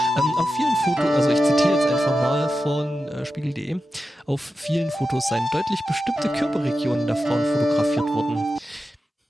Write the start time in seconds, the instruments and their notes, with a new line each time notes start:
Already playing: guzheng B2, dizi A5
0.18 dizi B5
0.26 dizi A5
0.33 dizi B5
0.46 dizi B5
0.51 dizi A5
0.83 dizi G5
0.97 guzheng D3, dizi D5
1.29 guzheng A3
1.60 guzheng D4
1.92 guzheng E4
2.22 guzheng A4
4.62 dizi D5
4.94 dizi G5
5.23 dizi A5
5.85 dizi G5
6.16 guzheng D3, dizi D5
6.33 dizi E5
6.64 dizi D5
6.79 dizi D5
7.09 dizi E5
7.23 guzheng D3, dizi D5
7.98 dizi B5
8.04 dizi A5
8.34 dizi G5